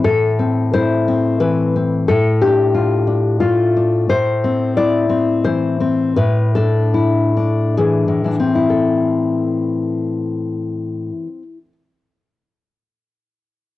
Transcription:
0.04 2.04 A2 soft
0.04 0.70 A4 medium
0.39 1.07 C4 soft
0.73 1.75 E4 soft
0.73 1.38 C5 medium
1.08 1.75 C4 soft
1.40 2.09 E3 soft
1.40 2.06 B4 medium
1.76 2.09 C4 soft
2.08 4.05 A2 medium
2.08 2.40 A4 medium
2.41 3.06 D4 soft
2.41 3.36 G4 medium
2.74 3.39 F4 soft
3.07 3.75 D4 soft
3.40 4.10 A3 soft
3.40 4.07 F4 medium
3.77 4.11 D4 soft
4.10 6.14 A2 soft
4.10 4.74 C5 medium
4.44 5.08 C4 soft
4.77 5.81 E4 soft
4.77 5.42 D5 medium
5.09 5.79 C4 soft
5.44 6.17 E3 soft
5.44 6.14 C5 medium
5.80 6.17 C4 soft
6.16 8.07 A2 medium
6.16 6.53 B4 medium
6.55 7.36 D4 soft
6.55 7.74 A4 medium
6.94 8.25 E4 soft
7.37 8.24 D4 soft
7.77 8.23 E3 soft
7.77 8.67 G#4 medium
8.08 11.10 A2 soft
8.24 11.27 E3 soft
8.24 8.39 D4 soft
8.40 11.42 C4 soft
8.55 11.58 E4 soft
8.70 11.72 A4 soft

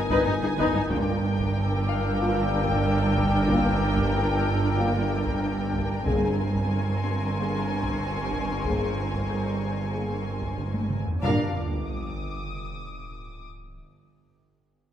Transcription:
0.00 0.86 G1 medium
0.00 0.73 B3 medium
0.00 0.73 D#4 medium
0.00 3.52 A#4 medium
0.00 0.87 G#5 medium
0.00 0.62 D6 medium
0.00 0.55 D#6 soft
0.10 0.16 G2 medium
0.10 0.26 D#4 medium
0.10 0.25 B4 medium
0.10 taiko medium
0.25 0.33 G1 medium
0.25 0.32 G2 medium
0.25 0.33 D#4 medium
0.42 0.48 G2 medium
0.42 0.50 D#4 medium
0.42 0.49 G#4 medium
0.57 0.65 G1 medium
0.57 0.64 G2 medium
0.57 0.74 D#4 medium
0.57 0.73 B4 medium
0.57 taiko medium
0.74 0.80 G2 medium
0.74 0.80 D#4 medium
0.74 0.82 D#4 medium
0.90 6.03 G1 medium
0.90 6.03 G2 medium
0.90 1.13 A#3 medium
0.90 6.04 D4 medium
0.90 1.13 F4 medium
0.90 6.02 A#4 medium
0.90 6.03 G5 medium
0.90 5.70 D6 medium
0.90 taiko medium
1.39 taiko medium
1.54 5.70 E6 medium
1.89 5.79 F5 medium
2.19 2.43 A#3 medium
2.19 2.43 F4 medium
2.19 5.70 F6 soft
2.68 taiko medium
3.16 taiko medium
3.48 3.71 A#3 medium
3.48 3.71 F4 medium
3.48 taiko medium
3.97 taiko medium
4.77 5.00 A#3 medium
4.77 5.00 F4 medium
5.26 taiko medium
5.74 taiko medium
6.06 10.99 G1 medium
6.06 11.19 G1 medium
6.06 10.99 G2 medium
6.06 7.00 G2 medium
6.06 6.29 A#3 soft
6.06 10.99 C4 soft
6.06 6.29 G#4 soft
6.06 10.99 A#4 medium
6.06 10.99 G#5 medium
6.06 10.87 C6 soft
6.06 taiko medium
6.55 taiko medium
6.71 10.86 C#6 soft
7.03 10.93 C4 soft
7.03 10.94 C6 soft
7.35 7.58 A#3 soft
7.35 7.58 G#4 soft
7.84 taiko medium
8.32 taiko medium
8.64 8.87 A#3 soft
8.64 8.87 G#4 soft
8.64 taiko medium
9.13 taiko medium
9.29 13.19 G#4 soft
9.29 13.20 G6 soft
9.92 10.15 A#3 soft
9.92 10.16 G#4 soft
10.42 taiko medium
10.58 taiko mid medium
10.74 taiko high medium
10.90 taiko mid medium
11.06 taiko low medium
11.22 11.59 G1 medium
11.22 11.59 G2 medium
11.22 11.53 G2 soft
11.22 11.51 A#3 soft
11.22 11.59 D4 soft
11.22 11.51 F4 soft
11.22 11.59 A#4 medium
11.22 11.59 F5 medium
11.22 13.44 D6 soft
11.22 taiko soft
11.22 sub drop soft
11.87 13.45 D#6 soft

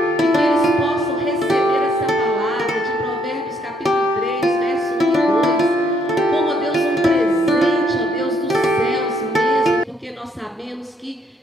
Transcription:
0.00 0.25 F4 medium
0.00 0.86 G4 medium
0.00 0.63 A4 medium
0.19 0.70 E4 medium
0.34 1.84 D4 medium
0.64 1.99 F4 medium
1.41 2.08 A4 medium
1.50 2.75 G4 medium
2.09 2.65 A4 medium
2.59 2.75 A#4 medium
2.69 3.86 A4 medium
3.85 5.11 G4 medium
4.43 5.06 F4 medium
5.00 5.43 E4 medium
5.14 6.64 D4 medium
5.43 5.65 E4 medium
5.59 6.74 F4 medium
6.09 7.26 A4 medium
6.17 7.43 G4 medium
6.74 6.96 F4 medium
6.97 7.10 F4 medium
7.04 7.67 E4 medium
7.48 8.97 D4 medium
7.61 8.96 F4 medium
8.50 8.63 G4 medium
8.55 9.35 A4 medium
8.64 9.84 G4 medium
9.35 9.84 A4 medium
9.66 9.84 F4 medium

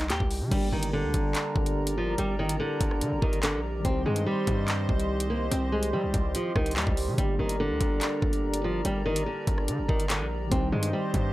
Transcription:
0.00 0.11 C2 loud
0.10 0.20 D#2 loud
0.10 0.49 G4 medium
0.10 clap loud
0.10 closed hi-hat medium
0.20 0.43 C2 loud
0.20 kick loud
0.31 open hi-hat medium
0.41 0.51 C3 loud
0.47 3.79 D3 medium
0.47 3.80 G3 medium
0.51 0.72 G1 loud
0.51 0.67 G3 medium
0.51 3.81 A#3 medium
0.51 3.82 D4 medium
0.51 10.48 G4 medium
0.51 3.82 A#4 medium
0.51 3.82 D5 medium
0.51 3.82 A#5 medium
0.51 kick loud
0.51 closed hi-hat medium
0.51 crash loud
0.57 3.84 G4 medium
0.72 1.05 G1 loud
0.72 0.88 D#3 medium
0.83 closed hi-hat medium
0.93 1.93 D3 medium
1.04 1.13 D2 loud
1.14 1.34 G1 loud
1.14 kick medium
1.14 closed hi-hat medium
1.35 clap loud
1.35 closed hi-hat medium
1.56 2.16 G1 loud
1.56 kick loud
1.66 closed hi-hat medium
1.87 closed hi-hat medium
1.98 2.13 F3 medium
2.18 2.51 G1 loud
2.18 2.34 G3 medium
2.18 closed hi-hat medium
2.39 2.55 D#3 medium
2.49 2.59 G#1 loud
2.49 closed hi-hat medium
2.60 3.19 D3 medium
2.81 3.03 G1 loud
2.81 kick medium
2.81 closed hi-hat medium
2.91 cross-stick medium
3.01 3.13 D3 loud
3.01 closed hi-hat medium
3.12 3.22 G1 loud
3.22 3.55 G1 loud
3.22 3.38 D#3 medium
3.22 kick loud
3.33 closed hi-hat medium
3.43 3.59 D3 medium
3.43 clap loud
3.43 closed hi-hat medium
3.54 3.83 A#1 loud
3.80 7.12 D#3 medium
3.80 7.13 G3 medium
3.85 4.05 C2 loud
3.85 4.01 C4 medium
3.85 7.14 C4 medium
3.85 7.16 D#4 medium
3.85 7.15 C5 medium
3.85 7.15 D#5 medium
3.85 7.15 C6 medium
3.85 kick loud
3.85 closed hi-hat medium
3.90 7.17 G4 medium
4.06 4.26 G2 loud
4.06 4.22 G#3 medium
4.16 closed hi-hat medium
4.26 5.27 G3 medium
4.47 4.87 G2 loud
4.47 kick medium
4.47 closed hi-hat medium
4.68 clap loud
4.68 closed hi-hat medium
4.89 5.49 C2 loud
4.89 kick loud
5.00 closed hi-hat medium
5.20 closed hi-hat medium
5.30 5.46 A#3 medium
5.51 5.95 C2 loud
5.51 5.67 C4 medium
5.51 closed hi-hat medium
5.72 5.88 G#3 medium
5.83 closed hi-hat medium
5.93 6.32 G3 medium
5.93 6.05 G3 loud
6.04 6.13 C2 loud
6.14 6.34 C2 loud
6.14 kick medium
6.14 closed hi-hat medium
6.35 6.51 F3 medium
6.35 closed hi-hat medium
6.56 6.78 C2 loud
6.56 6.72 D#3 medium
6.56 kick loud
6.56 cross-stick loud
6.66 closed hi-hat medium
6.71 closed hi-hat medium
6.76 6.86 D#2 loud
6.76 7.16 G3 medium
6.76 clap loud
6.76 closed hi-hat soft
6.82 closed hi-hat soft
6.87 7.09 C2 loud
6.87 kick loud
6.97 open hi-hat medium
7.08 7.18 C3 loud
7.14 10.45 D3 medium
7.14 10.46 G3 medium
7.18 7.38 G1 loud
7.18 7.34 G3 medium
7.18 10.48 A#3 medium
7.18 10.49 D4 medium
7.18 10.48 A#4 medium
7.18 10.48 D5 medium
7.18 10.48 A#5 medium
7.18 kick loud
7.18 closed hi-hat medium
7.23 10.50 G4 medium
7.39 7.72 G1 loud
7.39 7.55 D#3 medium
7.49 closed hi-hat medium
7.60 8.60 D3 medium
7.70 7.80 D2 loud
7.81 8.01 G1 loud
7.81 kick medium
7.81 closed hi-hat medium
8.01 clap loud
8.01 closed hi-hat medium
8.22 8.82 G1 loud
8.22 kick loud
8.33 closed hi-hat medium
8.54 closed hi-hat medium
8.64 8.80 F3 medium
8.85 9.18 G1 loud
8.85 9.01 G3 loud
8.85 closed hi-hat medium
9.06 9.22 D#3 loud
9.16 9.26 G#1 loud
9.16 closed hi-hat medium
9.26 9.85 D3 medium
9.47 9.70 G1 loud
9.47 kick medium
9.47 closed hi-hat medium
9.58 cross-stick medium
9.68 9.80 D3 loud
9.68 closed hi-hat medium
9.79 9.88 G1 loud
9.88 10.22 G1 loud
9.88 10.05 D#3 medium
9.88 kick loud
10.00 closed hi-hat medium
10.10 10.26 D3 medium
10.10 clap loud
10.10 closed hi-hat medium
10.20 10.50 A#1 loud
10.47 11.32 D#3 medium
10.47 11.32 G3 medium
10.51 10.72 C2 loud
10.51 10.67 C4 medium
10.51 11.32 C4 medium
10.51 11.32 D#4 medium
10.51 11.32 G4 medium
10.51 11.32 C5 medium
10.51 11.32 D#5 medium
10.51 11.32 C6 medium
10.51 kick loud
10.51 closed hi-hat medium
10.57 11.32 G4 medium
10.72 10.92 G2 loud
10.72 10.88 G#3 medium
10.83 closed hi-hat medium
10.93 11.32 G3 medium
11.14 11.32 G2 loud
11.14 kick medium
11.14 closed hi-hat medium

